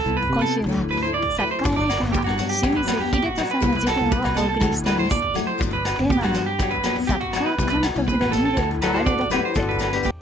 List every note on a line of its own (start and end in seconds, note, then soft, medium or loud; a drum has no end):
0.00 0.16 A4 medium
0.04 0.27 C2 medium
0.04 0.20 B3 soft
0.04 0.19 E4 medium
0.17 0.40 B4 medium
0.29 0.61 C3 medium
0.41 0.56 G3 medium
0.41 0.57 B3 medium
0.41 0.58 E4 medium
0.41 0.54 A4 medium
0.66 1.52 D2 loud
0.66 0.82 F#3 medium
0.66 0.83 A3 medium
0.66 0.83 E4 medium
0.91 1.04 F#3 medium
0.91 1.05 A3 medium
0.91 1.03 E4 medium
0.91 1.02 B4 medium
1.03 1.19 E4 medium
1.03 1.14 C5 medium
1.07 1.20 A3 soft
1.14 1.38 D5 medium
1.39 1.55 F#3 medium
1.39 1.55 A3 medium
1.39 1.56 E4 medium
1.39 1.51 B4 medium
1.51 1.64 C5 medium
1.64 1.98 G1 medium
1.64 1.80 F#3 medium
1.64 1.80 B3 medium
1.64 1.81 D4 medium
1.64 kick medium
1.64 muted conga soft
1.64 maracas medium
1.76 2.01 D5 medium
1.90 cross-stick medium
1.90 closed hi-hat soft
1.90 low agogo medium
1.90 maracas medium
2.01 2.23 G1 medium
2.01 2.18 B3 soft
2.01 2.17 D4 medium
2.12 2.24 G4 medium
2.12 kick medium
2.12 high conga loud
2.12 maracas loud
2.24 3.13 G2 medium
2.24 2.49 F#4 medium
2.24 cross-stick medium
2.24 low agogo medium
2.38 2.54 F#3 medium
2.38 2.54 B3 medium
2.38 2.54 D4 medium
2.38 closed hi-hat medium
2.38 maracas medium
2.49 2.74 G4 medium
2.62 2.78 F#3 medium
2.62 2.79 B3 medium
2.62 2.79 D4 medium
2.62 kick medium
2.62 cross-stick medium
2.62 muted conga soft
2.62 low agogo medium
2.62 maracas medium
2.76 3.00 B4 medium
2.85 3.00 F#3 medium
2.85 3.00 B3 medium
2.85 2.97 D4 medium
2.85 cross-stick medium
2.85 closed hi-hat medium
2.85 muted conga soft
2.85 high conga medium
2.85 low agogo medium
2.85 maracas medium
2.99 3.16 B3 soft
2.99 3.15 D4 medium
2.99 3.13 G4 medium
3.12 3.25 G4 medium
3.12 kick medium
3.12 high conga medium
3.12 maracas loud
3.26 3.49 F#4 medium
3.37 3.53 F#3 medium
3.37 3.54 D4 medium
3.37 cross-stick medium
3.37 closed hi-hat soft
3.37 muted conga soft
3.37 low agogo medium
3.37 maracas medium
3.51 3.74 B4 medium
3.60 3.95 C2 medium
3.60 3.77 G3 medium
3.60 3.77 B3 medium
3.60 3.77 E4 medium
3.60 kick medium
3.60 muted conga soft
3.60 maracas loud
3.76 3.87 B4 medium
3.86 4.11 A4 medium
3.86 cross-stick medium
3.86 closed hi-hat medium
3.86 low agogo medium
3.86 maracas medium
3.99 4.22 C2 medium
3.99 4.16 B3 soft
3.99 4.14 E4 medium
4.11 4.36 B4 medium
4.11 kick medium
4.11 high conga medium
4.11 maracas loud
4.24 4.57 C2 medium
4.24 cross-stick medium
4.24 low agogo medium
4.34 4.51 G3 medium
4.34 4.51 B3 medium
4.34 4.52 E4 medium
4.34 4.48 A4 medium
4.34 closed hi-hat medium
4.34 high conga medium
4.34 maracas medium
4.49 4.73 A4 medium
4.60 5.47 D2 loud
4.60 4.76 F#3 medium
4.60 4.76 A3 medium
4.60 4.77 E4 medium
4.60 kick medium
4.60 cross-stick medium
4.60 muted conga soft
4.60 low agogo medium
4.60 maracas loud
4.84 4.98 F#3 medium
4.84 4.99 A3 medium
4.84 4.96 E4 medium
4.84 4.99 B4 medium
4.84 cross-stick medium
4.84 closed hi-hat soft
4.84 muted conga soft
4.84 low agogo medium
4.84 maracas medium
4.97 5.14 A3 soft
4.97 5.13 E4 medium
4.97 5.10 C5 medium
5.10 5.35 D5 medium
5.10 kick medium
5.10 high conga medium
5.10 maracas loud
5.34 5.50 F#3 medium
5.34 5.51 A3 medium
5.34 5.51 E4 medium
5.34 closed hi-hat soft
5.34 muted conga soft
5.34 low conga medium
5.34 low agogo medium
5.34 maracas medium
5.47 5.59 C5 medium
5.58 5.93 G1 medium
5.58 5.74 F#3 medium
5.58 5.75 B3 medium
5.58 5.75 D4 medium
5.58 kick medium
5.58 muted conga soft
5.62 maracas loud
5.73 5.97 B4 medium
5.85 cross-stick medium
5.85 closed hi-hat medium
5.85 low agogo medium
5.85 maracas medium
5.97 6.20 G1 medium
5.97 6.13 B3 soft
5.97 6.12 D4 medium
6.09 6.22 G4 medium
6.09 kick medium
6.09 high conga medium
6.09 maracas loud
6.22 7.09 G2 medium
6.22 6.46 F#4 medium
6.22 cross-stick medium
6.22 low agogo medium
6.33 6.49 F#3 medium
6.33 6.49 B3 medium
6.33 6.50 D4 medium
6.33 closed hi-hat soft
6.33 maracas medium
6.46 6.70 G4 medium
6.59 6.75 F#3 medium
6.59 6.75 B3 medium
6.59 6.76 D4 medium
6.59 kick medium
6.59 cross-stick medium
6.59 muted conga soft
6.59 low agogo medium
6.59 maracas medium
6.71 6.95 B4 medium
6.83 6.96 F#3 medium
6.83 6.97 B3 medium
6.83 6.95 D4 medium
6.83 cross-stick medium
6.83 closed hi-hat soft
6.83 muted conga soft
6.83 high conga medium
6.83 low agogo medium
6.83 maracas medium
6.96 7.12 B3 medium
6.96 muted clean electric guitar stroke medium
6.96 muted steel-string acoustic guitar stroke medium
7.07 7.20 G4 medium
7.07 kick loud
7.07 high conga medium
7.07 maracas medium
7.21 7.44 F#4 medium
7.33 7.49 F#3 medium
7.33 7.49 B3 medium
7.33 7.50 D4 medium
7.33 cross-stick medium
7.33 closed hi-hat soft
7.33 muted conga soft
7.33 low agogo medium
7.33 maracas medium
7.46 7.69 B4 medium
7.58 7.91 C2 loud
7.58 7.74 G3 medium
7.58 7.74 B3 medium
7.58 7.75 E4 medium
7.58 kick medium
7.58 muted conga soft
7.58 maracas medium
7.70 7.82 B4 medium
7.83 muted clean electric guitar stroke medium
7.83 cross-stick medium
7.83 closed hi-hat medium
7.83 low agogo medium
7.83 maracas medium
7.94 8.17 C2 medium
7.94 8.11 B3 soft
7.94 8.10 E4 medium
8.08 8.31 B4 medium
8.08 kick medium
8.08 high conga loud
8.08 maracas medium
8.20 8.52 A1 medium
8.20 cross-stick medium
8.20 low agogo medium
8.31 8.47 G3 medium
8.31 8.47 B3 medium
8.31 8.48 E4 medium
8.31 8.44 A4 medium
8.31 closed hi-hat medium
8.31 high conga medium
8.31 low conga medium
8.31 maracas medium
8.45 8.69 A4 medium
8.56 9.43 D2 medium
8.56 8.72 F#3 medium
8.56 8.72 A3 medium
8.56 8.73 E4 medium
8.56 kick medium
8.56 cross-stick medium
8.56 muted conga soft
8.56 low agogo medium
8.56 maracas medium
8.81 9.28 D3 medium
8.81 8.94 F#3 medium
8.81 8.95 A3 medium
8.81 8.92 E4 medium
8.81 9.29 F#4 medium
8.81 9.29 A4 medium
8.81 8.94 B4 medium
8.81 cross-stick medium
8.81 closed hi-hat medium
8.81 muted conga soft
8.81 low agogo medium
8.81 maracas medium
8.93 9.10 A3 soft
8.93 9.09 E4 medium
8.93 9.05 C5 medium
9.06 9.30 D5 medium
9.06 kick medium
9.06 high conga medium
9.06 maracas medium
9.30 9.53 D3 medium
9.30 9.46 F#3 medium
9.30 9.47 A3 medium
9.30 9.47 E4 medium
9.30 9.55 G4 medium
9.30 9.55 B4 medium
9.30 9.44 B4 medium
9.30 closed hi-hat soft
9.30 muted conga soft
9.30 low conga medium
9.30 low agogo medium
9.30 maracas medium
9.45 9.56 C5 medium
9.54 10.11 G1 medium
9.54 9.90 D3 medium
9.54 9.70 F#3 medium
9.54 9.71 B3 medium
9.54 9.71 D4 medium
9.54 9.92 F#4 medium
9.54 9.93 A4 medium
9.54 kick medium
9.54 closed hi-hat soft
9.54 muted conga soft
9.54 maracas medium
9.69 9.92 B4 medium
9.79 9.93 F#3 medium
9.79 9.92 B3 medium
9.79 9.89 D4 medium
9.79 cross-stick medium
9.79 closed hi-hat soft
9.79 low agogo medium
9.79 maracas medium
9.90 10.11 D3 medium
9.90 10.08 B3 soft
9.90 10.07 D4 medium
9.90 10.11 B4 medium
9.90 closed hi-hat soft
9.94 10.11 G4 medium
10.03 10.11 G4 medium
10.03 kick medium
10.03 closed hi-hat soft
10.03 high conga medium
10.03 maracas medium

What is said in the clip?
今週はサッカーライター清水秀人さんの授業をお送りしています。テーマはサッカー監督で見るワールドカップ。